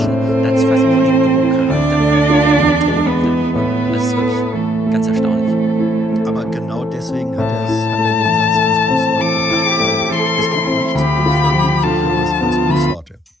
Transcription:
0.00 grand piano A2, cello C4, violin C5
0.28 grand piano A4
0.56 grand piano A3
0.84 grand piano E3
1.12 grand piano A3
1.42 grand piano E4
1.70 grand piano D2, cello D4, violin D5
1.99 grand piano A3
2.29 grand piano D4 F4
2.58 grand piano E2
2.89 grand piano G#3
3.06 cello B3, violin B4
3.22 grand piano B3 E4
3.55 grand piano A2, cello B3, violin B4
3.89 grand piano E4
4.20 grand piano A3
4.52 grand piano E3, cello A3, violin A4
4.86 grand piano A3
5.15 grand piano C4
5.48 grand piano E3
5.80 grand piano E4
6.12 grand piano A3
6.44 grand piano E3
6.75 grand piano A3
7.08 grand piano C4
7.38 grand piano A2, violin A5
7.68 grand piano E4
7.98 grand piano A3
8.25 grand piano E3
8.55 grand piano A3
8.88 grand piano C4
9.19 grand piano E3, cello A4, violin D6
9.50 grand piano E4
9.66 cello G4
9.79 grand piano A3
10.08 grand piano E3, cello A4, violin C6
10.38 grand piano A3
10.53 cello E4
10.66 grand piano C4
10.95 grand piano D2, cello G4, violin B5
11.26 grand piano F4
11.53 grand piano F3
11.83 grand piano D3, cello F4, violin A5
12.11 grand piano F3
12.27 cello F4
12.41 grand piano B3
12.69 grand piano D2, violin B5

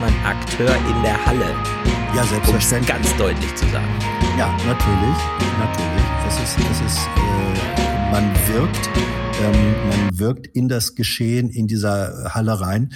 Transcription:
0.08 fingered electric bass A#1, overdriven electric guitar A#2 F3, kick, closed hi-hat
0.47 overdriven electric guitar A#2 F3, snare, closed hi-hat
0.67 fingered electric bass C#2, overdriven electric guitar A#2 G3 G#4, snare, closed hi-hat
1.05 overdriven electric guitar A#2 F3, closed hi-hat
1.26 fingered electric bass G#1, overdriven electric guitar A#2 G#3, kick, closed hi-hat
1.64 overdriven electric guitar A#2 G#3, closed hi-hat
1.85 fingered electric bass A#1, overdriven electric guitar A#2 G#3 F4, kick, snare, closed hi-hat
2.08 overdriven electric guitar D#4
2.22 overdriven electric guitar A#2 F3 F4, closed hi-hat
2.44 fingered electric bass A#1, overdriven electric guitar A#2 F3, kick, closed hi-hat
2.82 overdriven electric guitar A#2 F3, closed hi-hat
3.02 fingered electric bass C#2, overdriven electric guitar A#2 G3, snare, closed hi-hat
3.41 overdriven electric guitar A#2 F3, closed hi-hat
3.62 fingered electric bass G#1, overdriven electric guitar A#2 G#3, kick, closed hi-hat
4.00 overdriven electric guitar A#2 G#3, closed hi-hat
4.05 overdriven electric guitar A#4
4.21 fingered electric bass F2, overdriven electric guitar A#2 G#3, kick, snare, closed hi-hat
4.58 overdriven electric guitar A#2 F3, closed hi-hat
4.64 overdriven electric guitar G#4
4.80 fingered electric bass D#2, overdriven electric guitar D#3 A#3, kick, closed hi-hat
5.18 overdriven electric guitar D#3 A#3, closed hi-hat
5.38 fingered electric bass F#2, overdriven electric guitar D#3 C4 D#4, snare, closed hi-hat
5.61 overdriven electric guitar D#4
5.77 overdriven electric guitar D#3 A#3, closed hi-hat
5.98 fingered electric bass C#2, overdriven electric guitar D#3 C#4 D#4, kick, closed hi-hat
6.36 overdriven electric guitar D#3 C#4, closed hi-hat
6.57 fingered electric bass D#2, overdriven electric guitar D#3 C#4, kick, snare, closed hi-hat
6.95 overdriven electric guitar D#3 A#3 C#6, closed hi-hat
7.16 fingered electric bass A#1, overdriven electric guitar A#2 F3 A#5, kick, closed hi-hat
7.38 overdriven electric guitar G#5
7.54 overdriven electric guitar A#2 F3, snare, closed hi-hat
7.59 overdriven electric guitar F5
7.74 fingered electric bass C#2, overdriven electric guitar A#2 G3, snare, closed hi-hat
8.14 overdriven electric guitar A#2 F3, closed hi-hat
8.35 fingered electric bass G#1, overdriven electric guitar A#2 G#3 D#5, kick, closed hi-hat
8.73 overdriven electric guitar A#2 G#3, closed hi-hat
8.78 overdriven electric guitar C#5
8.94 fingered electric bass A#1, overdriven electric guitar A#2 G#3, kick, snare, closed hi-hat
8.98 overdriven electric guitar C#5
9.18 overdriven electric guitar C#5
9.33 overdriven electric guitar A#2 F3, closed hi-hat
9.53 fingered electric bass A#1, overdriven electric guitar A#2 F3, kick, closed hi-hat
9.91 overdriven electric guitar A#2 F3, snare, closed hi-hat

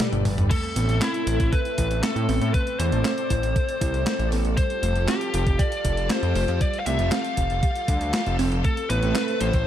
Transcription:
Already playing: string machine G3 G4 A4 B4 D5
0.00 snare, closed hi-hat, high tom
0.12 analog synth bass G1, closed hi-hat, high tom
0.25 analog synth bass G1, open hi-hat, mid tom
0.38 analog synth bass G1, closed hi-hat, mid tom
0.50 string machine A3 C4 A4 E5, synth arpeggio sound A3, lead electric guitar A4, kick, closed hi-hat, crash
0.63 closed hi-hat
0.76 analog synth bass A1, synth arpeggio sound B3, closed hi-hat
0.89 analog synth bass A1, closed hi-hat
1.02 synth arpeggio sound C4, lead electric guitar E4, snare, clap, closed hi-hat
1.14 closed hi-hat
1.27 analog synth bass A1, synth arpeggio sound E4, closed hi-hat
1.40 analog synth bass A1, kick, closed hi-hat
1.52 synth arpeggio sound A4, lead electric guitar B4, kick, closed hi-hat
1.65 closed hi-hat
1.78 analog synth bass A1, synth arpeggio sound E4, kick, closed hi-hat
1.90 analog synth bass A1, closed hi-hat
2.03 synth arpeggio sound C4, lead electric guitar A4, snare, clap, closed hi-hat
2.16 analog synth bass A2, closed hi-hat
2.29 analog synth bass A1, synth arpeggio sound B3, open hi-hat
2.42 analog synth bass A2, closed hi-hat
2.54 synth arpeggio sound A3, lead electric guitar B4, string machine D5, kick, closed hi-hat
2.67 closed hi-hat
2.79 analog synth bass E2, synth arpeggio sound B3, lead electric guitar C5, closed hi-hat
2.92 analog synth bass A1, closed hi-hat
3.05 synth arpeggio sound C4, lead electric guitar C5, snare, clap, closed hi-hat
3.18 closed hi-hat
3.30 analog synth bass A1, synth arpeggio sound E4, kick, closed hi-hat
3.43 analog synth bass A1, closed hi-hat
3.56 synth arpeggio sound A4, kick, closed hi-hat
3.69 closed hi-hat
3.81 analog synth bass C2, synth arpeggio sound E4, kick, closed hi-hat
3.94 analog synth bass C2, closed hi-hat
4.07 synth arpeggio sound C4, snare, clap, closed hi-hat
4.19 analog synth bass A1, closed hi-hat
4.32 analog synth bass A1, synth arpeggio sound B3, open hi-hat
4.45 analog synth bass A1, closed hi-hat
4.57 synth arpeggio sound G3, string machine F4 G4, lead electric guitar C5, kick, closed hi-hat
4.70 closed hi-hat
4.83 analog synth bass F1, synth arpeggio sound A3, closed hi-hat
4.96 analog synth bass F1, closed hi-hat
5.08 synth arpeggio sound C4, lead electric guitar G4, snare, clap, closed hi-hat
5.21 closed hi-hat
5.34 analog synth bass F1, synth arpeggio sound F4, closed hi-hat
5.47 analog synth bass F1, kick, closed hi-hat
5.59 synth arpeggio sound G4, lead electric guitar D5, kick, closed hi-hat
5.72 closed hi-hat
5.85 analog synth bass F1, synth arpeggio sound F4, kick, closed hi-hat
5.97 analog synth bass F1, closed hi-hat
6.10 synth arpeggio sound C4, lead electric guitar C5, snare, clap, closed hi-hat
6.23 analog synth bass F2, closed hi-hat
6.35 analog synth bass F1, synth arpeggio sound A3, open hi-hat
6.48 analog synth bass F2, closed hi-hat
6.61 synth arpeggio sound G3, lead electric guitar D5, kick, closed hi-hat
6.74 closed hi-hat
6.80 lead electric guitar F5
6.86 analog synth bass C2, synth arpeggio sound A3, lead electric guitar E5, closed hi-hat
6.99 analog synth bass F1, closed hi-hat
7.12 synth arpeggio sound C4, lead electric guitar F5, snare, clap, closed hi-hat
7.25 closed hi-hat
7.37 analog synth bass F1, synth arpeggio sound F4, kick, closed hi-hat
7.50 analog synth bass F1, closed hi-hat
7.63 synth arpeggio sound G4, kick, closed hi-hat
7.76 closed hi-hat
7.88 analog synth bass D2, synth arpeggio sound G3, kick, closed hi-hat
8.01 analog synth bass D2, closed hi-hat
8.14 synth arpeggio sound F4, snare, clap, closed hi-hat
8.26 analog synth bass F1, closed hi-hat
8.39 analog synth bass F1, synth arpeggio sound C4, open hi-hat
8.52 analog synth bass F1, closed hi-hat
8.64 synth arpeggio sound A3, string machine A3 C4 B4 E5, lead electric guitar A4, kick, closed hi-hat
8.77 closed hi-hat
8.90 analog synth bass A1, synth arpeggio sound B3, lead electric guitar B4, closed hi-hat
9.03 analog synth bass A1, closed hi-hat
9.15 synth arpeggio sound C4, snare, clap, closed hi-hat
9.28 closed hi-hat
9.41 analog synth bass A1, synth arpeggio sound E4, lead electric guitar C5, closed hi-hat
9.53 analog synth bass A1, kick, closed hi-hat

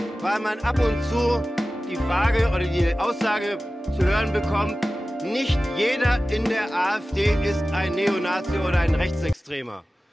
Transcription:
Already playing: synth keys A#3 D4 F4 A#4 C5, vibraphone A#4
0.20 snare, closed hi-hat
0.36 closed hi-hat
0.60 fingered electric bass C#2, closed hi-hat
0.74 fingered electric bass D2, synth keys C4 D4 F4, kick, closed hi-hat
0.78 synth keys A4 D5, vibraphone D5
1.03 closed hi-hat
1.19 closed hi-hat
1.44 closed hi-hat
1.58 finger snap, snare, closed hi-hat
1.83 closed hi-hat
1.95 synth keys C4 D4, closed hi-hat
2.00 fingered electric bass C2, synth keys F4 A4, vibraphone C5
2.04 synth keys E5
2.10 synth keys F5
2.24 kick, closed hi-hat
2.39 fingered electric bass D2, vibraphone C5, kick, closed hi-hat
2.64 closed hi-hat
2.79 kick, closed hi-hat
3.04 vibraphone D5, closed hi-hat
3.21 finger snap, snare, closed hi-hat
3.44 closed hi-hat
3.60 closed hi-hat
3.84 fingered electric bass C#2, closed hi-hat
4.00 fingered electric bass D2, synth keys C4 D4 F4, vibraphone D5, kick, closed hi-hat
4.05 synth keys A4 F5
4.27 closed hi-hat
4.43 fingered electric bass D#2, closed hi-hat
4.69 closed hi-hat
4.83 finger snap, snare, closed hi-hat
5.08 closed hi-hat
5.20 closed hi-hat
5.25 vibraphone C5
5.48 fingered electric bass D2, synth keys C4 D4 F4, kick, closed hi-hat
5.53 synth keys A4 D5
5.64 vibraphone C5, closed hi-hat
5.89 closed hi-hat
6.04 fingered electric bass C2, kick, closed hi-hat
6.29 vibraphone A4, closed hi-hat
6.46 finger snap, snare, closed hi-hat
6.68 closed hi-hat
6.85 closed hi-hat
7.09 fingered electric bass D2, closed hi-hat
7.25 fingered electric bass D#2, synth keys A#3 D4 D#4, vibraphone D5, kick, closed hi-hat
7.31 synth keys G4 D5
7.52 closed hi-hat
7.68 closed hi-hat
7.93 closed hi-hat
8.07 finger snap, snare, closed hi-hat
8.33 closed hi-hat
8.44 fingered electric bass D2, synth keys A#3 D4, closed hi-hat
8.49 synth keys D#4 G4, vibraphone C5
8.53 synth keys D5
8.74 kick, closed hi-hat
8.88 fingered electric bass D#2, vibraphone C5, kick, closed hi-hat
9.13 closed hi-hat
9.29 kick, closed hi-hat

